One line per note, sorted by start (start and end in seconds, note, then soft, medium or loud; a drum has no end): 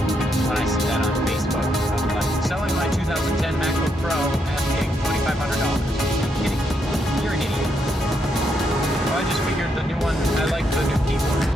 0.00 2.41 G#2 medium
0.00 6.19 G#3 medium
0.00 0.18 C4 medium
0.00 0.18 D#4 medium
0.00 2.41 D#4 medium
0.00 0.18 G#4 loud
0.00 2.41 C5 medium
0.09 closed hi-hat medium
0.09 cabasa soft
0.20 0.33 G#2 medium
0.20 0.33 G#3 medium
0.20 0.33 C4 medium
0.20 0.53 C4 medium
0.20 0.53 D#4 medium
0.20 0.33 D#4 medium
0.20 0.53 G#4 medium
0.20 0.33 G#4 loud
0.20 closed hi-hat soft
0.20 cabasa soft
0.32 open hi-hat loud
0.32 cabasa medium
0.44 closed hi-hat soft
0.44 cabasa soft
0.55 0.88 G#2 medium
0.55 0.88 G#3 medium
0.55 0.89 C4 medium
0.55 0.89 C4 loud
0.55 0.89 D#4 medium
0.55 0.89 G#4 loud
0.55 0.89 G#4 medium
0.55 closed hi-hat medium
0.55 cabasa soft
0.68 closed hi-hat soft
0.68 cabasa soft
0.80 open hi-hat loud
0.80 cabasa medium
0.91 1.04 G#2 medium
0.91 1.04 G#3 medium
0.91 1.04 C4 medium
0.91 1.24 C4 medium
0.91 1.24 D#4 medium
0.91 1.04 D#4 medium
0.91 1.24 G#4 loud
0.91 1.04 G#4 medium
0.91 closed hi-hat soft
0.91 cabasa soft
1.03 closed hi-hat medium
1.03 cabasa soft
1.15 closed hi-hat soft
1.15 cabasa soft
1.26 1.39 G#2 medium
1.26 1.39 G#3 medium
1.26 1.39 C4 medium
1.26 1.60 C4 medium
1.26 1.60 D#4 medium
1.26 1.39 D#4 medium
1.26 1.60 G#4 loud
1.26 1.40 G#4 loud
1.26 open hi-hat loud
1.26 cabasa medium
1.39 closed hi-hat soft
1.39 cabasa soft
1.51 closed hi-hat medium
1.51 cabasa soft
1.62 2.07 C4 medium
1.62 2.07 D#4 medium
1.62 2.07 G#4 loud
1.62 closed hi-hat soft
1.62 cabasa soft
1.73 1.86 G#2 medium
1.73 1.86 G#3 medium
1.73 1.87 C4 medium
1.73 1.87 D#4 medium
1.73 1.87 G#4 medium
1.73 open hi-hat loud
1.73 cabasa medium
1.86 closed hi-hat soft
1.86 cabasa soft
1.98 closed hi-hat medium
1.98 cabasa soft
2.09 2.22 G#2 loud
2.09 2.22 G#3 medium
2.09 2.22 C4 medium
2.09 2.42 C4 medium
2.09 2.42 D#4 medium
2.09 2.22 D#4 medium
2.09 2.42 G#4 loud
2.09 2.22 G#4 loud
2.09 closed hi-hat soft
2.09 cabasa soft
2.21 open hi-hat loud
2.21 cabasa medium
2.34 cabasa soft
2.44 2.77 C#3 medium
2.44 6.19 C#3 medium
2.44 2.77 G#3 medium
2.44 2.78 C#4 medium
2.44 2.78 E4 medium
2.44 6.19 E4 medium
2.44 2.78 E4 medium
2.44 2.78 G#4 medium
2.44 6.19 C#5 medium
2.44 kick loud
2.44 closed hi-hat medium
2.44 riser medium
2.44 cabasa soft
2.57 closed hi-hat soft
2.57 cabasa soft
2.69 open hi-hat loud
2.69 cabasa medium
2.80 2.93 C#3 medium
2.80 2.93 G#3 medium
2.80 2.93 C#4 medium
2.80 3.13 C#4 medium
2.80 3.13 E4 medium
2.80 2.93 E4 medium
2.80 3.13 G#4 medium
2.80 2.93 G#4 medium
2.80 closed hi-hat soft
2.80 cabasa soft
2.92 kick loud
2.92 closed hi-hat medium
2.92 cabasa soft
3.04 closed hi-hat soft
3.04 cabasa soft
3.15 3.28 C#3 medium
3.15 3.28 G#3 medium
3.15 3.28 C#4 medium
3.15 3.38 C#4 medium
3.15 3.38 E4 medium
3.15 3.28 E4 medium
3.15 3.38 G#4 medium
3.15 3.29 G#4 medium
3.15 open hi-hat loud
3.15 cabasa medium
3.28 closed hi-hat soft
3.28 cabasa soft
3.39 3.72 C#3 medium
3.39 3.72 G#3 medium
3.39 3.72 C#4 medium
3.39 3.72 E4 medium
3.39 3.72 G#4 loud
3.39 3.72 G#4 medium
3.39 kick loud
3.39 closed hi-hat medium
3.39 cabasa soft
3.51 closed hi-hat soft
3.51 cabasa soft
3.63 open hi-hat loud
3.63 cabasa medium
3.74 3.87 C#3 medium
3.74 3.87 G#3 medium
3.74 3.87 C#4 medium
3.74 4.08 C#4 medium
3.74 4.08 E4 medium
3.74 3.88 E4 medium
3.74 4.08 G#4 medium
3.74 3.88 G#4 medium
3.74 cabasa soft
3.87 kick loud
3.87 closed hi-hat medium
3.87 cabasa soft
3.98 closed hi-hat soft
3.98 cabasa soft
4.10 4.22 C#3 medium
4.10 4.23 G#3 medium
4.10 4.23 C#4 medium
4.10 4.32 C#4 medium
4.10 4.32 E4 medium
4.10 4.23 E4 medium
4.10 4.32 G#4 medium
4.10 4.23 G#4 loud
4.10 open hi-hat loud
4.10 cabasa medium
4.22 closed hi-hat soft
4.22 cabasa soft
4.33 4.66 C#3 medium
4.33 4.67 G#3 medium
4.33 4.67 C#4 medium
4.33 4.67 E4 medium
4.33 4.67 G#4 loud
4.33 4.67 G#4 medium
4.33 kick loud
4.33 closed hi-hat medium
4.33 cabasa soft
4.46 closed hi-hat soft
4.46 cabasa soft
4.58 open hi-hat loud
4.58 cabasa medium
4.69 4.82 C#3 medium
4.69 4.82 G#3 medium
4.69 4.82 C#4 medium
4.69 5.02 C#4 medium
4.69 5.02 E4 medium
4.69 4.82 E4 medium
4.69 5.02 G#4 medium
4.69 4.82 G#4 medium
4.69 closed hi-hat soft
4.69 cabasa soft
4.81 kick loud
4.81 closed hi-hat medium
4.81 cabasa soft
4.93 closed hi-hat soft
4.93 cabasa soft
5.04 5.17 C#3 medium
5.04 5.17 G#3 medium
5.04 5.17 C#4 medium
5.04 5.27 C#4 medium
5.04 5.27 E4 medium
5.04 5.17 E4 medium
5.04 5.27 G#4 medium
5.04 5.18 G#4 loud
5.04 open hi-hat loud
5.04 cabasa medium
5.17 closed hi-hat soft
5.17 cabasa soft
5.28 5.61 C#3 medium
5.28 5.61 G#3 medium
5.28 5.61 C#4 medium
5.28 5.61 C#4 loud
5.28 5.61 E4 medium
5.28 5.61 G#4 loud
5.28 5.61 G#4 medium
5.28 kick loud
5.28 closed hi-hat medium
5.28 cabasa soft
5.40 closed hi-hat soft
5.40 cabasa soft
5.52 open hi-hat loud
5.52 cabasa medium
5.63 5.76 C#3 medium
5.63 5.76 G#3 medium
5.63 5.76 C#4 medium
5.63 5.97 C#4 medium
5.63 5.97 E4 medium
5.63 5.76 E4 medium
5.63 5.97 G#4 medium
5.63 5.77 G#4 medium
5.63 closed hi-hat soft
5.63 cabasa soft
5.76 kick loud
5.76 closed hi-hat medium
5.76 cabasa soft
5.88 closed hi-hat soft
5.88 cabasa soft
5.99 6.12 C#3 medium
5.99 6.12 G#3 medium
5.99 6.12 C#4 medium
5.99 6.21 C#4 medium
5.99 6.21 E4 medium
5.99 6.12 E4 medium
5.99 6.21 G#4 medium
5.99 6.12 G#4 loud
5.99 open hi-hat loud
5.99 cabasa medium
6.11 closed hi-hat soft
6.11 cabasa soft
6.22 9.50 G#2 medium
6.22 6.55 C#3 medium
6.22 9.50 G#3 medium
6.22 6.55 G#3 medium
6.22 6.56 C#4 medium
6.22 6.56 C#4 loud
6.22 6.56 D#4 medium
6.22 9.50 D#4 medium
6.22 6.56 D#4 medium
6.22 6.56 G#4 loud
6.22 6.56 G#4 medium
6.22 9.50 B4 medium
6.22 kick loud
6.22 closed hi-hat loud
6.22 cabasa soft
6.35 closed hi-hat soft
6.35 cabasa soft
6.47 kick loud
6.47 open hi-hat loud
6.47 cabasa medium
6.58 6.68 C#3 medium
6.58 6.68 G#3 medium
6.58 6.68 C#4 medium
6.58 6.68 D#4 medium
6.58 6.69 D#4 medium
6.58 6.68 G#4 loud
6.58 6.69 G#4 medium
6.58 closed hi-hat soft
6.58 cabasa soft
6.69 7.03 C#3 medium
6.69 7.03 G#3 medium
6.69 7.03 C#4 medium
6.69 7.03 C#4 loud
6.69 7.03 D#4 medium
6.69 7.03 G#4 loud
6.69 7.03 G#4 medium
6.69 kick loud
6.69 closed hi-hat loud
6.69 cabasa soft
6.82 closed hi-hat soft
6.82 cabasa soft
6.94 kick loud
6.94 open hi-hat loud
6.94 cabasa medium
7.05 7.15 C#3 medium
7.05 7.15 G#3 medium
7.05 7.16 C#4 medium
7.05 7.16 D#4 medium
7.05 7.16 G#4 loud
7.05 7.16 G#4 medium
7.05 closed hi-hat soft
7.05 cabasa soft
7.17 7.50 C#3 medium
7.17 7.50 G#3 medium
7.17 7.50 C#4 medium
7.17 7.50 C#4 loud
7.17 7.50 D#4 medium
7.17 7.50 G#4 loud
7.17 7.50 G#4 medium
7.17 kick loud
7.17 closed hi-hat medium
7.17 cabasa soft
7.29 closed hi-hat soft
7.29 cabasa soft
7.41 kick loud
7.41 open hi-hat loud
7.41 cabasa medium
7.52 7.63 C#3 medium
7.52 7.63 G#3 medium
7.52 7.63 C#4 medium
7.52 7.63 D#4 medium
7.52 7.63 G#4 loud
7.52 7.63 G#4 medium
7.52 closed hi-hat soft
7.52 cabasa soft
7.64 7.97 C#3 medium
7.64 7.97 G#3 medium
7.64 7.97 C#4 medium
7.64 7.97 C#4 loud
7.64 7.97 D#4 medium
7.64 7.97 G#4 loud
7.64 7.98 G#4 medium
7.64 kick loud
7.64 closed hi-hat loud
7.64 cabasa soft
7.77 closed hi-hat soft
7.77 cabasa soft
7.88 kick loud
7.88 open hi-hat medium
7.88 cabasa medium
8.00 8.10 C#3 medium
8.00 8.10 G#3 medium
8.00 8.10 C#4 medium
8.00 8.10 D#4 medium
8.00 8.10 G#4 loud
8.00 8.11 G#4 medium
8.00 closed hi-hat soft
8.00 cabasa soft
8.11 8.34 C#3 medium
8.11 8.34 G#3 medium
8.11 8.34 C#4 medium
8.11 8.34 C#4 loud
8.11 8.34 D#4 medium
8.11 8.34 G#4 loud
8.11 8.34 G#4 medium
8.11 kick loud
8.11 closed hi-hat loud
8.11 cabasa soft
8.24 kick medium
8.24 closed hi-hat soft
8.24 cabasa soft
8.35 8.57 C#3 medium
8.35 8.57 G#3 medium
8.35 8.57 C#4 medium
8.35 8.57 C#4 loud
8.35 8.58 D#4 medium
8.35 8.57 G#4 loud
8.35 8.58 G#4 medium
8.35 kick loud
8.35 open hi-hat loud
8.35 cabasa medium
8.48 kick medium
8.48 closed hi-hat soft
8.48 cabasa soft
8.59 8.81 C#3 medium
8.59 8.81 G#3 medium
8.59 8.81 C#4 medium
8.59 8.81 C#4 loud
8.59 8.81 D#4 medium
8.59 8.81 G#4 loud
8.59 8.81 G#4 medium
8.59 kick loud
8.59 closed hi-hat loud
8.59 cabasa soft
8.71 kick medium
8.71 closed hi-hat soft
8.71 cabasa soft
8.82 9.04 C#3 medium
8.82 9.04 G#3 medium
8.82 9.05 C#4 medium
8.82 9.05 C#4 loud
8.82 9.05 D#4 medium
8.82 9.05 G#4 loud
8.82 9.05 G#4 medium
8.82 kick loud
8.82 open hi-hat loud
8.82 cabasa medium
8.95 kick medium
8.95 cabasa soft
9.06 9.28 C#3 medium
9.06 9.28 G#3 medium
9.06 9.28 C#4 medium
9.06 9.28 C#4 loud
9.06 9.28 D#4 medium
9.06 9.28 G#4 loud
9.06 9.29 G#4 medium
9.06 kick loud
9.06 closed hi-hat medium
9.06 cabasa soft
9.18 kick loud
9.18 closed hi-hat soft
9.18 cabasa soft
9.29 9.52 C#3 medium
9.29 9.52 G#3 medium
9.29 9.52 C#4 medium
9.29 9.52 C#4 loud
9.29 9.52 D#4 medium
9.29 9.52 G#4 loud
9.29 9.52 G#4 medium
9.29 kick loud
9.29 open hi-hat loud
9.29 cabasa medium
9.42 kick medium
9.42 closed hi-hat soft
9.42 cabasa soft
10.01 11.54 C#3 medium
10.01 10.34 C#4 loud
10.01 11.54 C#4 medium
10.01 10.34 E4 medium
10.01 11.54 E4 medium
10.01 10.34 G#4 loud
10.01 11.54 G#4 medium
10.01 kick loud
10.01 closed hi-hat loud
10.01 crash loud
10.01 sub drop medium
10.01 cabasa soft
10.13 10.22 C#2 loud
10.13 closed hi-hat soft
10.25 10.43 C#2 loud
10.25 open hi-hat loud
10.25 cabasa medium
10.36 10.69 C#4 medium
10.36 10.69 E4 medium
10.36 10.69 G#4 loud
10.36 cross-stick medium
10.36 cabasa soft
10.48 kick loud
10.48 clap loud
10.48 closed hi-hat loud
10.48 cabasa soft
10.60 cross-stick medium
10.60 closed hi-hat soft
10.72 10.90 C#2 medium
10.72 11.05 C#4 medium
10.72 11.05 E4 medium
10.72 11.04 G#4 loud
10.72 11.05 G#4 loud
10.72 clap medium
10.72 open hi-hat loud
10.72 cabasa medium
10.84 closed hi-hat soft
10.84 cabasa soft
10.96 kick loud
10.96 closed hi-hat loud
10.96 cabasa soft
11.07 11.52 C#4 medium
11.07 11.52 E4 medium
11.07 11.52 G#4 loud
11.07 closed hi-hat soft
11.19 11.37 C#2 medium
11.19 open hi-hat loud
11.19 cabasa medium
11.31 closed hi-hat soft
11.31 cabasa soft
11.43 kick loud
11.43 clap loud
11.43 closed hi-hat loud
11.43 cabasa soft